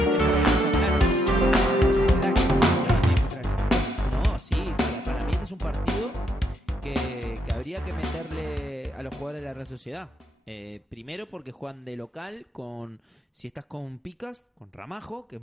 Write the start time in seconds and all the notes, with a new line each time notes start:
Already playing: F#3 D4 A#4
0.06 A3 D4 F#4, closed hi-hat
0.19 D2 A3 D4 F#4 A4, closed hi-hat
0.33 D2, closed hi-hat
0.46 A1 D4, snare, clap, closed hi-hat
0.60 A3 D4 A4, closed hi-hat
0.73 D2 D4, kick, closed hi-hat
0.87 D2 A3 D4 F#4, closed hi-hat
1.00 F1 F3 G3 C4 F4 G4, kick, closed hi-hat
1.14 closed hi-hat
1.27 F1 G4, closed hi-hat
1.40 F1 C4 F4 C5, closed hi-hat
1.54 F1 C4, snare, clap, closed hi-hat
1.68 closed hi-hat
1.82 F1 C4 F4 G4, kick, closed hi-hat
1.95 F1, closed hi-hat
2.08 F1 F3, kick, closed hi-hat, high tom
2.22 C4 F4 G4, closed hi-hat, high tom
2.36 F1 C4 F4 A4, kick, snare, closed hi-hat
2.49 F1 C4 F4 G4, closed hi-hat, mid tom
2.62 F2 F4, snare, clap, closed hi-hat, mid tom
2.76 C4 F4 C5, closed hi-hat
2.89 F1 F4, closed hi-hat, mid tom
3.03 F2, closed hi-hat, mid tom
3.17 G1, kick, closed hi-hat
3.30 closed hi-hat
3.44 G1, closed hi-hat
3.58 G1, closed hi-hat
3.71 G1, snare, closed hi-hat
3.84 closed hi-hat
3.98 G1, closed hi-hat
4.11 G1, closed hi-hat
4.25 G1, kick, closed hi-hat
4.38 closed hi-hat
4.52 G1, kick, closed hi-hat
4.66 G1, closed hi-hat
4.79 D2, snare, closed hi-hat
4.92 closed hi-hat
5.05 G1, closed hi-hat
5.20 G1, closed hi-hat
5.33 G1, kick, closed hi-hat
5.47 closed hi-hat
5.60 G1, closed hi-hat
5.74 G1, closed hi-hat
5.87 G1, snare, closed hi-hat
6.01 closed hi-hat
6.14 G1, closed hi-hat
6.28 G1, kick, closed hi-hat
6.41 G1, kick, closed hi-hat
6.54 closed hi-hat
6.69 G1, kick, closed hi-hat
6.82 G1, closed hi-hat
6.95 D2, snare, closed hi-hat
7.09 closed hi-hat
7.21 G1, kick, closed hi-hat
7.35 G1, closed hi-hat
7.49 D2, kick, closed hi-hat
7.63 closed hi-hat
7.76 D2, closed hi-hat
7.90 D2, closed hi-hat
8.03 D2, snare, closed hi-hat
8.17 closed hi-hat
8.31 D2, closed hi-hat
8.44 D2, closed hi-hat
8.57 D2, kick, closed hi-hat
8.71 closed hi-hat
8.84 D2, kick, closed hi-hat
8.98 D2, closed hi-hat
9.12 A1, snare, closed hi-hat
9.25 closed hi-hat
9.38 D2, closed hi-hat
9.52 D2, closed hi-hat
9.66 D2, kick, closed hi-hat
9.79 closed hi-hat
9.93 D2, closed hi-hat
10.06 D2, closed hi-hat
10.20 D2, snare, closed hi-hat
10.34 closed hi-hat
10.47 D2, closed hi-hat
10.60 D2, kick, closed hi-hat
10.74 D2, kick, closed hi-hat
10.88 closed hi-hat
11.00 D2, kick, closed hi-hat
11.14 D2, closed hi-hat
11.27 A1, snare, closed hi-hat
11.41 closed hi-hat
11.54 D2, kick, closed hi-hat
11.68 D2, closed hi-hat